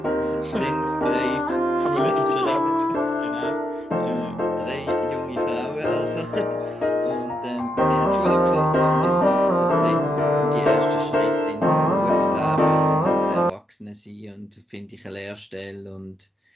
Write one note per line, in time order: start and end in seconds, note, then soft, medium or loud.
0.04 1.94 D#2 medium
0.04 1.94 D#3 medium
0.04 0.38 C4 medium
0.04 0.38 D#4 medium
0.04 0.38 G4 medium
0.04 0.38 A#4 medium
0.52 0.86 C4 medium
0.52 0.86 D#4 medium
0.52 0.98 D#4 medium
0.52 0.86 G4 medium
0.52 0.86 A#4 medium
1.01 1.34 C4 medium
1.01 1.52 D4 medium
1.01 1.34 D#4 medium
1.01 1.34 G4 medium
1.01 1.34 A#4 medium
1.49 1.83 C4 medium
1.49 1.83 D#4 soft
1.49 1.99 F4 medium
1.49 1.83 G4 medium
1.49 1.83 C5 medium
1.97 3.87 C2 medium
1.97 3.87 C3 medium
1.97 2.31 D4 medium
1.97 2.31 E4 medium
1.97 2.48 G4 loud
1.97 2.31 A4 medium
1.97 2.31 A#4 medium
2.45 2.79 D4 medium
2.45 2.79 E4 medium
2.45 2.95 E4 medium
2.45 2.79 A4 medium
2.45 2.79 C5 medium
2.94 3.28 D4 medium
2.94 3.68 D4 medium
2.94 3.28 E4 medium
2.94 3.28 A4 medium
2.94 3.28 C5 medium
3.42 3.76 D4 medium
3.42 3.76 E4 medium
3.42 3.76 A4 medium
3.42 3.76 A#4 medium
3.90 5.81 F1 medium
3.90 5.81 F2 medium
3.90 4.24 D#4 medium
3.90 4.25 F4 medium
3.90 4.25 A4 medium
3.90 4.25 C5 medium
4.39 4.73 D#4 medium
4.39 4.73 F4 medium
4.39 4.73 A4 medium
4.39 4.73 C5 medium
4.87 5.21 D#4 medium
4.87 5.21 F4 medium
4.87 5.21 A4 medium
4.87 5.21 C5 medium
5.36 5.70 D#4 medium
5.36 5.70 F4 medium
5.36 5.70 A4 medium
5.36 5.70 C5 medium
5.84 7.74 A#1 medium
5.84 7.73 A#2 medium
5.84 6.18 D#4 medium
5.84 6.18 G#4 medium
5.84 6.18 A#4 medium
5.84 6.18 C5 medium
6.33 6.66 D#4 medium
6.33 6.67 G#4 medium
6.33 6.66 A#4 medium
6.33 6.67 D5 medium
6.81 7.15 D#4 medium
6.81 7.15 G#4 medium
6.81 7.15 A#4 medium
6.81 7.10 D#5 medium
7.11 7.29 D#5 medium
7.11 7.29 G#5 medium
7.29 7.57 F5 medium
7.29 7.57 A#5 medium
7.59 8.05 G5 soft
7.59 8.04 C6 medium
7.77 9.66 D#2 medium
7.77 8.08 D#3 loud
7.77 9.66 D#3 medium
7.77 8.11 C4 medium
7.77 8.11 D#4 medium
7.77 8.11 G4 medium
7.77 8.11 A#4 medium
7.77 8.11 C5 medium
8.06 8.27 G3 medium
8.25 8.55 F3 loud
8.25 8.59 C4 medium
8.25 8.59 D#4 medium
8.25 8.59 G4 medium
8.25 8.59 A#4 medium
8.25 8.59 C5 medium
8.55 8.73 D#3 medium
8.74 9.04 D#3 loud
8.74 9.07 C4 medium
8.74 9.07 D#4 medium
8.74 9.07 G4 medium
8.74 9.07 A#4 medium
8.74 9.07 C5 loud
9.03 9.21 F3 loud
9.21 9.53 G3 loud
9.21 9.55 C4 medium
9.21 9.55 D#4 medium
9.21 9.55 G4 medium
9.21 9.55 A#4 medium
9.21 9.55 D5 medium
9.51 9.72 F3 medium
9.69 11.58 C2 medium
9.69 11.58 C3 medium
9.69 9.99 E3 loud
9.69 10.03 D4 medium
9.69 10.03 E4 medium
9.69 10.03 A4 medium
9.69 10.03 A#4 medium
9.69 10.03 C5 medium
10.00 11.39 D3 loud
10.17 10.51 D4 medium
10.17 10.51 E4 medium
10.17 10.51 A4 medium
10.17 10.51 A#4 medium
10.17 10.51 D5 medium
10.66 10.99 D4 loud
10.66 10.99 E4 medium
10.66 10.99 A4 loud
10.66 10.99 A#4 medium
10.66 10.99 C5 loud
11.13 11.47 D4 medium
11.13 11.47 E4 medium
11.13 11.47 A4 medium
11.13 11.47 A#4 medium
11.13 11.47 C5 loud
11.61 13.50 F1 medium
11.61 13.50 F2 medium
11.61 11.94 D#3 loud
11.61 11.95 C4 medium
11.61 11.95 D#4 medium
11.61 11.95 F4 medium
11.61 11.95 A4 medium
11.61 11.95 C5 medium
11.92 12.39 G3 loud
12.09 12.43 C4 medium
12.09 12.43 D#4 medium
12.09 12.43 F4 medium
12.09 12.43 A4 medium
12.09 12.43 D#5 medium
12.39 12.57 D#3 medium
12.58 13.07 D#3 loud
12.58 12.91 C4 medium
12.58 12.91 D#4 medium
12.58 12.91 F4 medium
12.58 12.91 A4 medium
12.58 12.91 D5 loud
13.05 13.34 G3 loud
13.05 13.39 C4 medium
13.05 13.39 D#4 medium
13.05 13.39 F4 medium
13.05 13.39 A4 medium
13.05 13.39 C5 medium
13.35 13.50 F3 medium